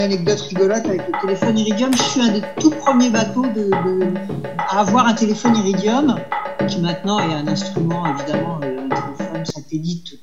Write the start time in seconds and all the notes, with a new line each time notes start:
0.12 djembe slap
0.26 bombo low, cowbell, high conga, low conga, djembe bass
0.41 djembe tone, high conga
0.56 bombo rim, cowbell, high conga
0.70 cowbell, djembe slap
0.84 bombo low, djembe bass, low conga
0.99 cowbell, djembe slap, djembe tone, high conga
1.14 bombo rim, high conga
1.28 cowbell, djembe slap
1.42 bombo low, cowbell, high conga, low conga, djembe bass
1.56 djembe slap, djembe tone
1.71 cowbell
1.85 djembe slap
1.99 bombo rim, bombo low, cowbell, high conga, low conga, djembe bass
2.14 djembe tone, high conga
2.28 bombo rim, cowbell, high conga
2.43 cowbell, djembe slap
2.57 bombo low, djembe bass, low conga
2.72 cowbell, djembe slap, high conga, djembe tone
2.86 bombo rim, high conga
3.00 cowbell, djembe slap
3.14 bombo low, cowbell, high conga, djembe bass, low conga
3.29 djembe slap, djembe tone
3.44 cowbell
3.58 djembe slap
3.72 bombo rim, bombo low, cowbell, high conga, djembe bass, low conga
3.86 djembe tone, high conga
4.01 bombo rim, cowbell, high conga
4.15 cowbell, djembe slap
4.29 bombo low, djembe bass, low conga
4.44 cowbell, djembe slap, djembe tone, high conga
4.59 bombo rim, high conga
4.73 cowbell, djembe slap
4.87 bombo rim, bombo low, cowbell, high conga, djembe bass, low conga
5.02 djembe slap, djembe tone, high conga
5.16 cowbell, high conga
5.31 bombo rim, djembe slap
5.45 bombo rim, bombo low, cowbell, low conga, djembe bass
5.60 djembe slap, high conga, djembe tone
5.74 cowbell, high conga
5.87 cowbell, high conga
6.03 bombo low, djembe bass
6.16 cowbell, djembe bass
6.31 bombo rim, djembe slap
6.45 cowbell, djembe slap, high conga
6.59 bombo low, cowbell, high conga, djembe bass, low conga
6.75 djembe slap, djembe tone
6.89 cowbell
7.04 djembe slap
7.18 bombo rim, bombo low, cowbell, high conga, low conga, djembe bass
7.33 high conga, djembe tone
7.47 bombo rim, cowbell, high conga
7.61 cowbell, djembe slap
7.76 bombo low, low conga, djembe bass
7.90 cowbell, djembe slap, high conga, djembe tone
8.04 bombo rim, high conga
8.19 cowbell, djembe slap
8.33 bombo low, cowbell, high conga, low conga, djembe bass
8.50 djembe slap, djembe tone
8.62 cowbell
8.78 djembe slap
8.91 bombo rim, bombo low, cowbell, high conga, low conga, djembe bass
9.05 high conga, djembe tone
9.19 bombo rim, cowbell, high conga
9.35 cowbell, djembe slap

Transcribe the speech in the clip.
anecdote rigolote avec le téléphone Iridium. Je suis un des tout premiers bateaux de, à avoir un téléphone Iridium qui maintenant est un instrument, évidemment, un téléphone satellite